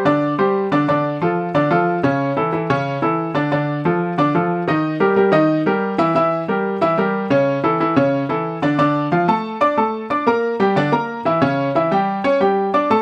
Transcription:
0.05 D3 D4 D5
0.38 G3 G4 C5
0.72 D3 D4 D5
0.88 D3 D4 D5
1.22 F3 F4 A4
1.54 D3 D4 D5
1.71 F3 F4 A4
2.03 C#3 C#4 C#5
2.37 E3 E4 A4
2.52 E3 E4 A4
2.70 C#3 C#4 C#5
3.02 E3 E4 A4
3.34 D3 D4 D5
3.52 D3 D4 D5
3.85 F3 F4 A4
4.18 D3 D4 D5
4.35 F3 F4 A4
4.68 D#3 D#4 D#5
5.00 G3 G4 A#4
5.16 G3 G4 A#4
5.32 D#3 D#4 D#5
5.66 G3 G4 A#4
5.98 E3 E4 E5
6.15 E3 E4 E5
6.48 G3 G4 A#4
6.81 E3 E4 E5
6.98 G3 G4 A#4
7.30 C#3 C#4 C#5
7.64 E3 E4 A4
7.80 E3 E4 A4
7.96 C#3 C#4 C#5
8.29 E3 E4 A4
8.62 D3 D4 D5
8.79 D3 D4 D5
9.12 F3 F4 F5
9.28 A3 A4 A5
9.61 D4 D5 D6
9.77 A3 A4 A5
10.10 D4 D5 D6
10.27 A#3 A#4 A#5
10.60 G3 G4 G5
10.76 D3 D4 D5
10.92 A#3 A#4 A#5
11.25 E3 E4 E5
11.41 C#3 C#4 C#5
11.75 E3 E4 E5
11.91 G3 G4 G5
12.24 C#4 C#5 C#6
12.40 G3 G4 G5
12.74 D4 D5 D6
12.90 A3 A4 A5

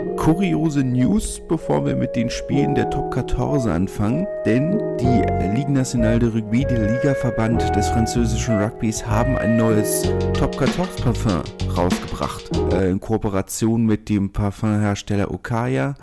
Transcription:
0.02 F#3 F4 G#4 F5
0.08 A#4
0.97 D#5
1.61 C#5
2.51 E3 D#4 F#4 F#5
2.57 G#4
3.48 E5
4.11 D#5
4.70 E3 D#4 F#4 G#4
5.02 F#1 F#3 F4 G#4 F5
5.08 A#4
5.98 G#1 D#5
6.60 F#1 C#5
7.51 E1 E3 D#4 F#4 F#5
7.57 G#4
8.17 B1
8.48 E5
8.96 muted fingered electric bass stroke
9.10 G#1 D#5
9.70 E3 D#4 F#4 G#4
10.02 F#1 F#3 F4 G#4, closed hi-hat, shaker
10.08 A#4
10.21 closed hi-hat
10.34 closed hi-hat, high woodblock, shaker
10.53 closed hi-hat
10.66 snare, clap, closed hi-hat, shaker
10.83 closed hi-hat, high woodblock
10.97 G#1, closed hi-hat, shaker
11.15 closed hi-hat
11.29 closed hi-hat, shaker
11.46 closed hi-hat
11.60 F#1, closed hi-hat, shaker
11.76 closed hi-hat
11.90 snare, clap, closed hi-hat, shaker
12.08 closed hi-hat
12.23 closed hi-hat, shaker
12.39 closed hi-hat
12.51 E1 E3 D#4 F#4, closed hi-hat, shaker
12.57 G#4
12.71 closed hi-hat

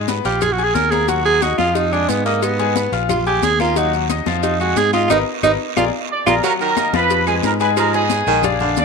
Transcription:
Already playing: G#2
0.08 B3 B4 B5, cowbell, high conga, short guiro, maracas
0.25 A#1 F4 G4 F5 F6, cowbell, high conga, short guiro, maracas
0.41 G#4, cowbell, high conga, low conga, long guiro, claves, maracas
0.52 F#4
0.58 G#4 G#5 G#6, high conga, maracas
0.64 G#4
0.75 D#2 A#4, cowbell, high conga, short guiro, maracas
0.91 A#3 G#4 A#4 A#5, cowbell, high conga, short guiro, claves, maracas
1.08 F#3 F#4 F#5, cowbell, high conga, long guiro, maracas
1.25 G#4, high conga, maracas
1.42 D#4 F#4 D#5 D#6, cowbell, high conga, short guiro, claves, maracas
1.58 F2 F3 F4 F5, high conga, short guiro, maracas
1.75 D#4, cowbell, high conga, long guiro, maracas
1.92 G#3 D4 G#4 G#5, high conga, claves, maracas
2.09 G#2 B3, cowbell, high conga, short guiro, maracas
2.25 A#3 D#4 D#5 D#6, cowbell, short guiro, maracas
2.42 B3, cowbell, high conga, long guiro, claves, maracas
2.59 G#3 G#4 G#5, cowbell, high conga, maracas
2.76 B3 B4 B5, cowbell, high conga, short guiro, maracas
2.92 A#1 F4 F5 F6, cowbell, high conga, short guiro, maracas
3.09 F4, cowbell, high conga, low conga, long guiro, claves, maracas
3.26 G4 G#4 G#5 G#6, high conga, maracas
3.42 D#2 G#4, cowbell, high conga, short guiro, maracas
3.59 A#3 F4 A#4 A#5, cowbell, high conga, short guiro, claves, maracas
3.76 F#3 D#4 F#4 F#5, cowbell, long guiro, maracas
3.93 high conga, maracas
4.10 D#4 D#5 D#6, cowbell, high conga, short guiro, claves, maracas
4.26 F2 F3 F4 F5, high conga, short guiro, maracas
4.43 D#4, cowbell, high conga, long guiro, maracas
4.60 G#3 F#4 G#4 G#5, high conga, claves, maracas
4.76 G#2 G#4, cowbell, high conga, short guiro, maracas
4.93 D#4 F4 D#5 D#6, cowbell, high conga, short guiro, maracas
5.10 G#1 D#4 A#4 B4 D#5, cowbell, high conga, long guiro, claves, maracas
5.43 G#1 D#4 A#4 B4 D#5, cowbell, high conga, long guiro, claves, maracas
5.77 A#1 F4 G#4 A#4 D5, cowbell, high conga, long guiro, claves, maracas
6.11 D5 D6
6.26 A#1 F4 G#4 A#4 D5 A#5, cowbell, high conga, long guiro, claves, maracas
6.43 F#3 F#4 A#4 F#5 A#5, cowbell, high conga, long guiro, maracas
6.60 D#3 A#4 A#5, high conga, maracas
6.77 A#3 A#4 D#5, cowbell, high conga, short guiro, claves, maracas
6.93 F2 F3 F4 B4 F5 B5, high conga, short guiro, maracas
7.10 cowbell, high conga, long guiro, maracas
7.26 F3 G#3 G#4 B4 G#5, high conga, claves, maracas
7.43 G#2 A#4 A#5, cowbell, high conga, short guiro, maracas
7.60 G#3 G#4 B4 G#5 B5, cowbell, short guiro, maracas
7.77 F3 G#3 G#4 A#4 G#5 A#5, cowbell, high conga, long guiro, claves, maracas
7.93 B3 G#4 B4 D#5 G#5, cowbell, high conga, maracas
8.10 cowbell, high conga, short guiro, maracas
8.26 A#1 D#3 G#3 G#4 G#5, cowbell, high conga, short guiro, maracas
8.43 D4 D5 F5, cowbell, high conga, low conga, long guiro, claves, maracas
8.60 D3 D4 D5 F5, high conga, low conga, maracas
8.77 D#2 D5 D6, cowbell, high conga, short guiro, maracas

